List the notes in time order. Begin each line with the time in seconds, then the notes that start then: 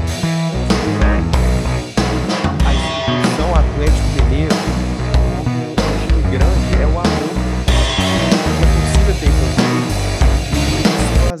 Already playing: E2
0.07 open hi-hat
0.23 E3
0.54 B1
0.70 snare, open hi-hat
0.87 G#2
1.01 G#2, kick
1.18 E2
1.33 B1, kick, open hi-hat
1.65 B1
1.97 B1, snare, open hi-hat
2.29 snare
2.44 floor tom
2.59 B1, kick, crash
3.08 B2
3.24 snare, open hi-hat
3.39 B1
3.56 kick
3.86 G#1, kick, open hi-hat
4.18 D#2, kick
4.50 snare, open hi-hat
4.67 B1
4.99 B1
5.14 kick, open hi-hat
5.46 B2
5.77 G#1, snare, open hi-hat
6.10 kick
6.25 F#2
6.41 kick, open hi-hat
6.56 B1
6.73 kick
7.04 D#2, snare, open hi-hat
7.36 B1
7.68 B1, kick, crash
7.98 F#2, open hi-hat
8.14 B1
8.31 snare, open hi-hat
8.46 D#2
8.63 kick, open hi-hat
8.95 kick, open hi-hat
9.26 D#2, kick, open hi-hat
9.57 B2, snare, open hi-hat
9.89 G1, open hi-hat
10.21 F#1, kick, open hi-hat
10.52 C#2, open hi-hat
10.67 F#1
10.85 snare, open hi-hat
10.99 A#1
11.15 kick, open hi-hat